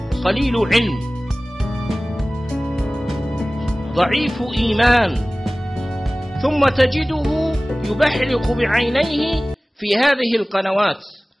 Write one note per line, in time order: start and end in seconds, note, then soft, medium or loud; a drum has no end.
0.00 0.10 C#3 medium
0.00 0.14 E3 medium
0.00 0.14 C#4 medium
0.00 0.14 E4 medium
0.00 0.10 A4 medium
0.10 0.67 B1 loud
0.10 1.27 B2 medium
0.10 0.97 F#3 soft
0.10 0.97 B3 medium
0.10 0.97 D4 medium
0.10 1.28 B4 medium
0.10 1.28 B5 medium
0.10 kick loud
0.10 closed hi-hat medium
0.41 kick medium
0.41 closed hi-hat medium
0.57 closed hi-hat soft
0.71 1.56 B1 medium
0.71 snare loud
1.01 closed hi-hat medium
1.15 closed hi-hat soft
1.29 2.17 D5 medium
1.29 2.17 D6 medium
1.29 kick medium
1.29 closed hi-hat medium
1.45 closed hi-hat soft
1.60 1.88 B1 medium
1.60 1.68 G#2 medium
1.60 1.67 G#3 medium
1.60 kick medium
1.60 closed hi-hat medium
1.75 closed hi-hat soft
1.89 2.18 E2 medium
1.89 2.46 A2 medium
1.89 2.51 A3 medium
1.89 snare loud
2.19 3.05 D2 medium
2.19 4.23 B4 medium
2.19 4.23 B5 medium
2.19 kick medium
2.19 closed hi-hat soft
2.34 closed hi-hat soft
2.49 2.78 C#3 medium
2.49 2.81 C#4 loud
2.49 closed hi-hat medium
2.64 closed hi-hat soft
2.78 3.35 G#2 medium
2.78 3.41 G#3 medium
2.78 kick medium
2.78 closed hi-hat medium
2.94 closed hi-hat soft
3.08 4.54 D2 medium
3.08 4.83 F#3 soft
3.08 3.38 A3 soft
3.08 4.84 D4 medium
3.08 snare loud
3.23 closed hi-hat soft
3.38 3.88 A2 medium
3.38 3.93 A3 medium
3.38 closed hi-hat medium
3.53 closed hi-hat soft
3.68 kick medium
3.68 closed hi-hat medium
3.83 closed hi-hat soft
3.89 3.97 C#4 medium
3.98 4.54 B2 medium
3.98 4.57 B3 medium
3.98 closed hi-hat medium
4.13 closed hi-hat soft
4.28 4.86 A4 medium
4.28 4.86 A5 medium
4.28 snare loud
4.42 closed hi-hat soft
4.56 4.85 E1 medium
4.56 4.66 B2 medium
4.56 4.65 B3 medium
4.56 kick medium
4.56 closed hi-hat soft
4.72 closed hi-hat soft
4.86 5.43 F#1 medium
4.86 6.62 A2 medium
4.86 5.74 A3 medium
4.86 7.21 F#4 medium
4.86 7.21 F#5 medium
4.86 kick loud
4.86 closed hi-hat medium
5.01 closed hi-hat soft
5.15 kick medium
5.15 closed hi-hat medium
5.31 closed hi-hat soft
5.46 6.32 F#1 medium
5.46 snare loud
5.75 6.61 F#3 soft
5.75 6.61 A3 soft
5.75 6.62 C#4 medium
5.75 closed hi-hat medium
5.91 closed hi-hat soft
6.06 kick medium
6.06 snare soft
6.21 snare soft
6.35 6.63 F#1 medium
6.35 high tom medium
6.65 6.93 F#1 medium
6.65 mid tom medium
6.79 mid tom medium
6.95 7.23 C#2 medium
6.95 floor tom medium
7.09 floor tom medium
7.24 7.66 D2 loud
7.24 8.10 D3 medium
7.24 7.59 A3 medium
7.24 7.60 D4 medium
7.24 7.59 F#4 medium
7.24 7.60 A4 medium
7.24 9.54 A4 medium
7.24 9.54 A5 medium
7.24 kick loud
7.24 crash medium
7.53 kick medium
7.53 closed hi-hat medium
7.69 8.11 B1 medium
7.69 8.04 A3 medium
7.69 8.04 D4 medium
7.69 8.04 F#4 medium
7.69 8.04 B4 medium
7.69 closed hi-hat soft
7.84 snare medium
7.84 closed hi-hat medium
8.14 8.44 A1 medium
8.14 8.95 A3 medium
8.14 8.95 D4 medium
8.14 8.95 F#4 medium
8.14 8.95 B4 medium
8.14 closed hi-hat medium
8.29 closed hi-hat soft
8.44 9.29 D2 loud
8.44 kick medium
8.44 closed hi-hat medium
8.74 closed hi-hat medium
8.89 closed hi-hat soft
9.03 snare loud
9.03 closed hi-hat medium
9.18 9.53 A3 medium
9.18 9.53 D4 medium
9.18 9.53 F#4 medium
9.18 9.53 A4 medium
9.33 9.54 C#2 medium
9.33 kick medium
9.33 open hi-hat soft
9.49 closed hi-hat soft